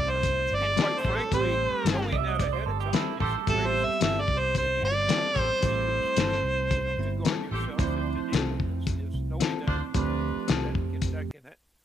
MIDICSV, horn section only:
0, 0, Header, 1, 2, 480
1, 0, Start_track
1, 0, Key_signature, 0, "minor"
1, 0, Tempo, 539568
1, 1172, Time_signature, 4, 2, 24, 8
1, 10063, End_track
2, 0, Start_track
2, 0, Title_t, "Horn section"
2, 0, Program_c, 0, 61
2, 937, Note_on_c, 0, 69, 62
2, 939, Note_on_c, 0, 67, 67
2, 949, Note_on_c, 0, 72, 83
2, 1058, Note_off_c, 0, 69, 0
2, 1059, Note_off_c, 0, 67, 0
2, 1064, Note_off_c, 0, 72, 0
2, 1172, Note_on_c, 0, 67, 61
2, 1177, Note_on_c, 0, 69, 64
2, 1184, Note_on_c, 0, 72, 79
2, 1653, Note_off_c, 0, 67, 0
2, 1655, Note_off_c, 0, 69, 0
2, 1659, Note_off_c, 0, 72, 0
2, 2842, Note_on_c, 0, 67, 80
2, 2850, Note_on_c, 0, 69, 75
2, 2851, Note_on_c, 0, 72, 87
2, 2971, Note_off_c, 0, 67, 0
2, 2975, Note_off_c, 0, 69, 0
2, 2976, Note_off_c, 0, 72, 0
2, 3074, Note_on_c, 0, 67, 71
2, 3081, Note_on_c, 0, 69, 64
2, 3089, Note_on_c, 0, 76, 80
2, 3564, Note_off_c, 0, 67, 0
2, 3567, Note_off_c, 0, 69, 0
2, 3571, Note_off_c, 0, 76, 0
2, 4747, Note_on_c, 0, 67, 72
2, 4751, Note_on_c, 0, 69, 66
2, 4756, Note_on_c, 0, 72, 82
2, 4883, Note_off_c, 0, 67, 0
2, 4885, Note_off_c, 0, 69, 0
2, 4888, Note_off_c, 0, 72, 0
2, 4991, Note_on_c, 0, 67, 65
2, 4999, Note_on_c, 0, 69, 61
2, 5000, Note_on_c, 0, 72, 70
2, 5482, Note_off_c, 0, 67, 0
2, 5486, Note_off_c, 0, 69, 0
2, 5486, Note_off_c, 0, 72, 0
2, 6679, Note_on_c, 0, 67, 76
2, 6682, Note_on_c, 0, 72, 82
2, 6685, Note_on_c, 0, 69, 73
2, 6809, Note_off_c, 0, 67, 0
2, 6810, Note_off_c, 0, 72, 0
2, 6812, Note_off_c, 0, 69, 0
2, 6907, Note_on_c, 0, 62, 77
2, 6926, Note_on_c, 0, 72, 92
2, 7399, Note_off_c, 0, 62, 0
2, 7409, Note_off_c, 0, 72, 0
2, 8596, Note_on_c, 0, 62, 79
2, 8604, Note_on_c, 0, 65, 77
2, 8608, Note_on_c, 0, 72, 94
2, 8726, Note_off_c, 0, 62, 0
2, 8730, Note_off_c, 0, 65, 0
2, 8732, Note_off_c, 0, 72, 0
2, 8843, Note_on_c, 0, 62, 80
2, 8843, Note_on_c, 0, 65, 76
2, 8851, Note_on_c, 0, 71, 97
2, 9326, Note_off_c, 0, 62, 0
2, 9326, Note_off_c, 0, 65, 0
2, 9330, Note_off_c, 0, 71, 0
2, 10063, End_track
0, 0, End_of_file